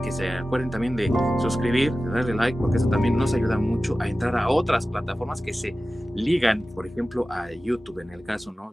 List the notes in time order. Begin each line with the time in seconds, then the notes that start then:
Already playing: F1 G3 A#3 F4 G4 D5 D#5 G5 A5 A#5 C6 D6 D#6
1.05 F1 G3
1.10 A#3 F4 G4
1.15 C5 F5 A5 C6
2.60 A#1
2.66 F2
2.72 F3
2.77 G3
2.84 A#3
2.90 D4
2.95 A#5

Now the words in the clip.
Que se acuerden también de suscribir, de darle like, porque eso también nos ayuda mucho a entrar a otras plataformas que se ligan, por ejemplo, a YouTube, en el caso, ¿no?